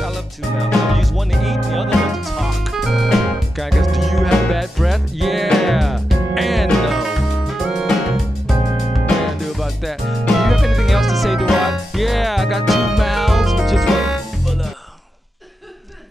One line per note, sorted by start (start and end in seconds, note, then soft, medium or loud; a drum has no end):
0.00 0.25 G#1 medium
0.00 0.14 A#4 loud
0.13 closed hi-hat medium
0.30 closed hi-hat soft
0.42 0.91 A#2 medium
0.42 0.98 C#3 medium
0.42 0.99 G#3 medium
0.42 0.99 D#4 loud
0.42 closed hi-hat medium
0.60 closed hi-hat soft
0.72 0.92 G#3 medium
0.72 0.92 C#4 medium
0.72 0.93 F4 loud
0.72 snare loud
0.72 closed hi-hat medium
0.89 1.27 G#1 medium
1.03 kick medium
1.03 closed hi-hat medium
1.19 closed hi-hat soft
1.32 1.85 A#1 medium
1.32 2.07 C#3 medium
1.32 2.08 G#3 medium
1.32 2.08 C4 loud
1.32 kick loud
1.32 closed hi-hat medium
1.63 closed hi-hat medium
1.92 2.19 F2 medium
1.92 2.11 G#3 medium
1.92 2.11 C#4 medium
1.92 2.12 F4 medium
1.92 snare loud
1.92 closed hi-hat medium
1.96 2.09 D#4 medium
2.09 closed hi-hat soft
2.13 2.27 F4 medium
2.23 2.39 D#4 medium
2.23 open hi-hat medium
2.39 2.65 G#1 medium
2.39 2.69 F4 medium
2.52 closed hi-hat medium
2.68 closed hi-hat soft
2.73 2.84 G#4 medium
2.82 3.28 A#2 medium
2.82 3.38 C#3 medium
2.82 3.38 G#3 medium
2.82 3.39 C4 medium
2.82 3.42 A#4 medium
2.82 closed hi-hat medium
2.98 closed hi-hat soft
3.11 3.31 G#3 medium
3.11 3.31 C#4 medium
3.11 3.32 F4 medium
3.11 snare loud
3.11 closed hi-hat medium
3.28 3.67 D2 medium
3.42 kick medium
3.42 closed hi-hat medium
3.59 closed hi-hat soft
3.71 4.24 D#2 medium
3.71 4.46 F3 medium
3.71 4.46 F#3 medium
3.71 4.47 C#4 medium
3.71 kick loud
3.71 closed hi-hat medium
3.88 closed hi-hat soft
4.02 closed hi-hat medium
4.18 kick medium
4.31 4.58 A#1 medium
4.31 4.50 D#3 medium
4.31 4.51 A#3 medium
4.31 4.51 C#4 medium
4.31 4.51 F#4 loud
4.31 snare loud
4.31 closed hi-hat medium
4.62 open hi-hat medium
4.77 5.03 C#2 loud
4.91 closed hi-hat medium
5.07 closed hi-hat soft
5.20 5.68 D#3 medium
5.20 5.76 F3 medium
5.20 5.77 F#3 medium
5.20 5.77 C#4 medium
5.20 closed hi-hat medium
5.37 closed hi-hat soft
5.50 5.69 D#3 medium
5.50 5.70 A#3 medium
5.50 5.70 C#4 medium
5.50 5.70 F#4 loud
5.50 snare loud
5.50 closed hi-hat medium
5.67 6.05 C#2 medium
5.81 kick medium
5.81 snare soft
5.81 closed hi-hat medium
5.97 closed hi-hat soft
6.10 6.63 D#2 loud
6.10 6.85 F3 medium
6.10 6.86 F#3 medium
6.10 6.86 C#4 loud
6.10 kick loud
6.10 closed hi-hat medium
6.41 closed hi-hat soft
6.57 kick medium
6.69 6.96 A#1 medium
6.69 6.89 D#3 medium
6.69 6.89 A#3 medium
6.69 6.89 C#4 medium
6.69 6.90 F#4 medium
6.69 snare loud
6.69 closed hi-hat medium
6.75 6.88 D#4 medium
6.87 7.01 D#4 medium
6.87 snare soft
6.87 closed hi-hat soft
7.01 open hi-hat medium
7.05 7.18 D#4 medium
7.16 7.42 C#2 loud
7.21 7.52 D#4 medium
7.31 closed hi-hat medium
7.46 snare soft
7.46 closed hi-hat soft
7.50 7.66 G#4 medium
7.60 8.07 D#3 medium
7.60 8.16 F3 medium
7.60 8.16 F#3 medium
7.60 8.16 C#4 medium
7.60 closed hi-hat medium
7.64 8.20 A#4 medium
7.76 closed hi-hat soft
7.89 8.08 D#3 medium
7.89 8.09 A#3 medium
7.89 8.09 C#4 medium
7.89 8.09 F#4 medium
7.89 snare loud
7.89 closed hi-hat medium
8.06 8.44 C#2 medium
8.19 kick medium
8.19 closed hi-hat medium
8.35 closed hi-hat soft
8.49 9.02 A#1 medium
8.49 9.24 C#3 medium
8.49 9.24 G#3 medium
8.49 9.25 C4 loud
8.49 kick loud
8.49 closed hi-hat medium
8.65 closed hi-hat soft
8.79 closed hi-hat medium
8.96 kick medium
9.09 9.35 F2 medium
9.09 9.28 F3 medium
9.09 9.28 G#3 medium
9.09 9.29 C#4 medium
9.09 9.29 F4 loud
9.09 snare loud
9.09 closed hi-hat medium
9.27 snare soft
9.39 snare soft
9.39 open hi-hat medium
9.54 9.81 G#1 medium
9.69 closed hi-hat medium
9.85 closed hi-hat soft
9.98 10.46 A#2 medium
9.98 10.55 C#3 medium
9.98 10.55 G#3 medium
9.98 10.55 A#3 medium
9.98 closed hi-hat medium
10.15 closed hi-hat soft
10.28 10.47 F3 medium
10.28 10.47 G#3 medium
10.28 10.48 C#4 medium
10.28 10.48 F4 medium
10.28 snare loud
10.28 closed hi-hat medium
10.33 10.50 E5 medium
10.45 10.83 G#1 medium
10.49 10.64 D#5 medium
10.58 10.75 C#5 medium
10.58 kick medium
10.58 closed hi-hat medium
10.74 10.94 A#4 medium
10.74 closed hi-hat soft
10.88 11.41 A#1 medium
10.88 11.63 C#3 medium
10.88 11.64 G#3 medium
10.88 11.64 C4 medium
10.88 kick loud
10.88 closed hi-hat medium
10.93 11.11 G#4 medium
11.09 11.24 F4 medium
11.19 11.35 E4 medium
11.19 closed hi-hat medium
11.38 11.49 D#4 medium
11.48 11.74 F2 medium
11.48 11.67 F3 medium
11.48 11.67 G#3 medium
11.48 11.68 C#4 medium
11.48 11.68 F4 medium
11.48 snare loud
11.48 closed hi-hat medium
11.52 11.79 C#4 medium
11.64 closed hi-hat soft
11.78 open hi-hat medium
11.94 12.20 G#1 loud
12.08 closed hi-hat medium
12.24 closed hi-hat soft
12.37 12.84 A#2 medium
12.37 12.93 C#3 medium
12.37 12.94 G#3 medium
12.37 12.94 D#4 medium
12.37 closed hi-hat medium
12.54 closed hi-hat soft
12.67 12.86 F3 medium
12.67 12.87 G#3 medium
12.67 12.87 C#4 medium
12.67 12.87 F4 medium
12.67 12.84 D#5 medium
12.67 snare loud
12.67 closed hi-hat medium
12.83 13.21 G#1 medium
12.87 13.02 D#5 medium
12.97 13.14 C#5 medium
12.97 kick medium
12.97 snare soft
12.97 closed hi-hat medium
13.14 13.31 A#4 medium
13.14 closed hi-hat soft
13.28 13.80 F#1 medium
13.28 14.02 F3 medium
13.28 14.03 G#3 medium
13.28 14.03 A#3 medium
13.28 13.44 G#4 medium
13.28 kick loud
13.28 closed hi-hat medium
13.44 13.60 F4 medium
13.44 closed hi-hat soft
13.57 13.73 D#4 medium
13.57 closed hi-hat medium
13.73 13.90 D#4 medium
13.73 kick medium
13.86 14.13 C#2 medium
13.86 14.06 F3 medium
13.86 14.06 A#3 medium
13.86 14.06 C#4 medium
13.86 14.17 C#4 medium
13.86 14.07 F4 medium
13.86 snare loud
13.86 closed hi-hat medium
14.18 open hi-hat medium
14.33 14.59 F1 medium
14.47 closed hi-hat medium
14.63 snare soft
14.63 closed hi-hat soft